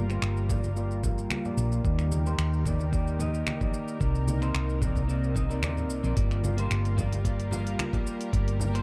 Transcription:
Already playing: G1 G3 F4 A#4
0.09 A#3 F4 G4 C5, finger snap, shaker
0.22 G1, finger snap, shaker
0.37 shaker
0.49 A#3 F4 G4 D5, kick, low conga, shaker
0.64 high conga, shaker
0.76 A#3 F4 G4 D5, shaker
0.91 shaker
1.03 A#3 F4 G4 F5, kick, low conga, shaker
1.18 shaker
1.30 finger snap, high conga, shaker
1.44 A#3 F4 G4 D5, low conga, shaker
1.57 A#1, shaker
1.72 shaker
1.84 D#2 D#3 A#3 D#4 G4 A#4 D5, kick, shaker
1.99 finger snap, shaker
2.12 high conga, shaker
2.25 A#3 D#4 G4 C5, shaker
2.38 D#2, finger snap, shaker
2.53 shaker
2.65 A#3 D#4 G4 D5, kick, low conga, shaker
2.79 high conga, shaker
2.92 A#3 D#4 G4 D5, kick, shaker
3.07 shaker
3.19 A#3 D#4 G4 D#5, low conga, shaker
3.34 shaker
3.47 finger snap, high conga, shaker
3.60 A#3 D#4 G4 D5, kick, low conga, shaker
3.74 shaker
3.88 shaker
4.00 C2 C3 A#3 C4 D#4 A#4 D5, kick, shaker
4.15 shaker
4.28 high conga, shaker
4.41 C4 D#4 A#4 C5, finger snap, shaker
4.54 C2, finger snap, shaker
4.70 shaker
4.81 C4 D#4 A#4 D5, kick, low conga, shaker
4.96 kick, high conga, shaker
5.08 C4 D#4 A#4 D5, shaker
5.24 shaker
5.35 C4 D#4 A#4 D#5, kick, low conga, shaker
5.49 C4 D#4 A#4 D5, shaker
5.62 D#2 C4 D#4 A#4 D5, finger snap, high conga, shaker
5.77 low conga, shaker
5.89 C2, shaker
6.03 A#1 C4 D#4 A#4 D5, shaker
6.16 G1 G3 A#3 F4 G4 A#4 D5, kick, closed hi-hat, shaker
6.31 finger snap, shaker
6.44 high conga, shaker
6.57 A#3 F4 G4 C5, closed hi-hat, shaker
6.71 G1, finger snap, closed hi-hat, shaker
6.85 closed hi-hat, shaker
6.97 A#3 F4 G4 D5, kick, low conga, shaker
7.12 closed hi-hat, high conga, shaker
7.25 A#3 F4 G4 D5, kick, closed hi-hat, shaker
7.40 closed hi-hat, shaker
7.51 A#3 F4 G4 F5, low conga, shaker
7.67 closed hi-hat, shaker
7.79 finger snap, closed hi-hat, high conga, shaker
7.93 A#3 F4 G4 D5, kick, closed hi-hat, low conga, shaker
8.07 shaker
8.21 closed hi-hat, shaker
8.32 G1 A#3 F4 G4 D5, kick, closed hi-hat, shaker
8.48 closed hi-hat, shaker
8.60 high conga, shaker
8.73 A#3 F4 G4 C5, finger snap, closed hi-hat, shaker

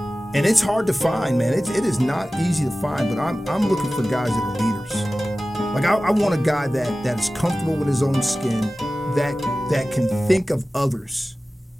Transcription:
Already playing: G#2 G#4
0.34 G#3 C4 D#4 G#4
1.00 D#3 C5
1.66 G#3 C4 D#4 G#4
2.00 F4 G4
2.32 G2 G4
2.98 G3 B3 D4 D5
3.46 C5
3.62 D3 B4
3.70 B4
3.77 B4
3.84 B4
3.91 B4
3.98 B4
4.04 B4
4.12 B4
4.27 G3 B3 D4 B4
4.55 C5
4.59 B4
4.90 G#2 C5
4.98 C5
5.05 C5
5.12 C5
5.19 C5
5.24 C5
5.38 G#4
5.55 G#3 G#4
5.59 C4 D#4
6.16 G4 G#4
6.22 D#3
6.85 G#3 C4 D#4 G#4
7.18 F4
7.45 G#4
7.49 G2 G4
8.14 G3 B3 D4 D5
8.21 D5
8.28 D5
8.35 D5
8.43 D5
8.50 D5
8.62 C5
8.79 D3 B4
9.39 B4 C5
9.46 B2 G3 D4
9.74 C5
10.11 G#2

